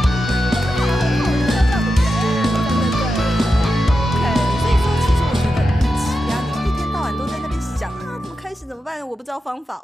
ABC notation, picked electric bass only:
X:1
M:4/4
L:1/8
Q:1/4=124
K:Bdor
V:1 name="Picked electric bass" clef=bass
B,,, B,,, F,,, B,,, B,,, B,,, B,,, A,,, | A,,,2 A,,, E,, A,,, A,,, A,,, A,,, | E,,, E,,, B,,, E,,, E,,, E,,, E,,, C,, | D,, D,, D,, D,, D,,2 D,, B,,, |
B,,, B,,, B,,,2 A,,, B,,, F,,, B,,, |]